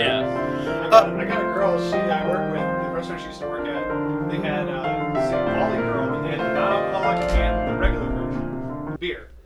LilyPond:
<<
  \new Staff \with { instrumentName = "Grand piano" } { \time 2/4 \key bes \major \tempo 4 = 95 <g' e''>16 <f' d''>16 <e' c''>8 <e' bes'>4 | <f' c''>8 <f' d''>8 <g' ees''>16 <bes' g''>16 <g' ees''>8 | <f' c''>4 r16 <f' d''>16 <d' bes'>16 <ees' c''>16 | <d' bes'>4. <a' f''>8 |
<g' e''>16 <f' d''>16 <e' c''>8 <e' bes'>4 | <f' c''>16 <f' d''>16 <g' ees''>8 <a' f''>16 <f' d''>16 <ees' c''>8 | <d' bes'>4 r4 | }
  \new Staff \with { instrumentName = "Grand piano" } { \clef bass \time 2/4 \key bes \major c8 d8 e8 f16 g16 | a8 f8 g8 ees8 | <f c'>4 r4 | d16 ees16 f16 g16 f8 ees16 d16 |
c8 a,8 bes,16 c16 d16 e16 | a4 f8 a,8 | bes,8 c16 d16 bes,16 c16 d16 ees16 | }
>>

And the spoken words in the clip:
yeah. I got I got a girl she I work with the restaurant she used to work at. They had uh, St. Pauli girl, but they had the non-alcoholic and the regular version, the beer.